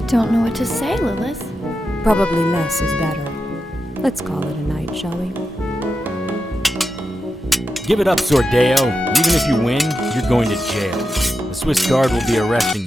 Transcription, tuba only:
0.00 0.25 B1 medium
0.45 0.71 F#2 medium
0.92 1.18 B1 medium
1.39 1.64 F#2 medium
1.85 2.11 C#2 medium
2.31 2.57 G#1 medium
2.79 3.05 C#2 medium
3.25 3.51 C#2 medium
3.73 3.98 B1 medium
4.19 4.45 F#2 medium
4.65 4.91 B1 medium
5.11 5.37 C2 medium
5.57 5.83 C#2 medium
6.05 6.30 F#2 medium
6.50 6.76 B1 medium
6.96 7.22 F#2 medium
7.43 7.69 B1 medium
7.90 8.16 F#2 medium
8.37 8.62 B1 medium
8.83 9.09 F#2 medium
9.29 9.55 C#2 medium
9.76 10.01 G#1 medium
10.23 10.48 C#2 medium
10.69 10.90 G#1 medium
10.92 11.13 B1 medium
11.16 11.41 B1 medium
11.62 11.88 F#2 medium
12.09 12.34 B1 medium
12.55 12.73 F#2 medium

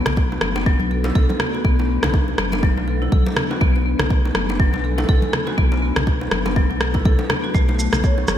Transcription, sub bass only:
0.06 0.38 B1 medium
0.42 0.76 F#1 medium
0.80 1.12 B1 medium
1.15 1.27 B1 medium
1.65 1.99 B1 loud
2.03 2.35 B1 medium
2.38 2.72 F#1 medium
2.77 3.09 B1 medium
3.12 3.23 B1 medium
3.61 3.95 B1 loud
3.99 4.31 B1 medium
4.35 4.69 F#1 medium
4.73 5.05 B1 medium
5.09 5.20 B1 medium
5.58 5.92 B1 loud
5.96 6.28 B1 medium
6.32 6.66 F#1 medium
6.70 7.02 B1 medium
7.05 7.17 B1 medium
7.54 7.89 B1 loud
7.93 8.25 B1 medium
8.28 8.38 F#1 medium

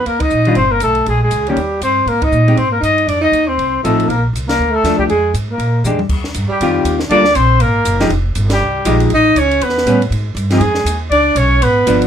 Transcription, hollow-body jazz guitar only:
0.47 0.56 D#3 medium
0.47 0.56 G3 medium
0.47 0.56 D4 medium
0.47 0.56 F4 medium
1.49 1.57 D#3 soft
1.49 1.57 A#3 medium
1.49 1.57 C#4 soft
1.49 1.58 G4 soft
2.48 2.57 G#3 soft
2.48 2.57 C4 soft
2.48 2.57 D#4 soft
2.48 2.57 G4 soft
3.84 4.09 F3 medium
3.84 4.09 C4 medium
3.84 4.09 D#4 medium
3.84 4.09 A4 medium
4.85 5.09 F3 soft
4.85 5.10 A3 medium
4.85 5.10 D4 medium
5.86 5.98 G#3 soft
5.86 5.99 D4 medium
5.86 5.99 G4 medium
6.62 6.98 D#3 medium
6.62 6.98 C4 medium
6.62 6.98 F4 medium
6.62 6.98 G4 medium
7.11 7.24 G3 medium
7.11 7.24 A#3 medium
7.11 7.24 F4 medium
7.11 7.24 A4 medium
8.00 8.09 F3 medium
8.00 8.09 G#3 medium
8.00 8.10 D#4 medium
8.00 8.09 G4 medium
8.86 9.10 F3 medium
8.86 9.11 G#3 medium
8.86 9.11 D#4 medium
8.86 9.11 G4 medium
9.87 10.00 G3 medium
9.87 10.00 B3 medium
9.87 10.00 C#4 medium
10.52 10.60 F3 medium
10.52 10.60 C4 medium
10.52 10.61 D#4 medium
11.87 12.07 F3 medium
11.87 12.07 B3 medium
11.87 12.07 D4 medium

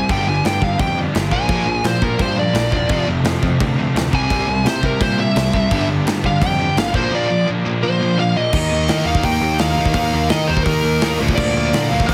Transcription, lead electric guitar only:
0.11 0.27 G5 loud
0.29 0.45 G#5 medium
0.46 0.63 G5 loud
0.64 0.80 F5 medium
0.81 0.97 G5 loud
1.32 1.83 G#5 loud
1.86 2.04 C5 loud
2.04 2.21 A#4 medium
2.21 2.38 C5 medium
2.39 3.06 D5 medium
4.15 4.65 G#5 loud
4.67 4.85 C5 medium
4.85 5.01 A#4 medium
5.02 5.19 C5 medium
5.20 5.87 E5 loud
6.26 6.42 F5 loud
6.42 6.76 G5 loud
6.78 6.95 F5 medium
6.95 7.12 C5 loud
7.15 7.48 D5 loud
7.83 8.17 C5 loud
8.20 8.37 F5 loud
8.37 8.53 D#5 loud
8.54 9.06 D#5 medium
9.07 9.25 F5 medium
9.25 9.58 G5 medium
9.60 9.93 F5 loud
9.95 10.30 F5 loud
10.30 10.49 D#5 loud
10.47 10.63 C5 medium
10.63 11.18 A#4 medium
11.35 11.86 D5 loud
11.89 12.06 F5 medium
12.06 12.14 G5 medium

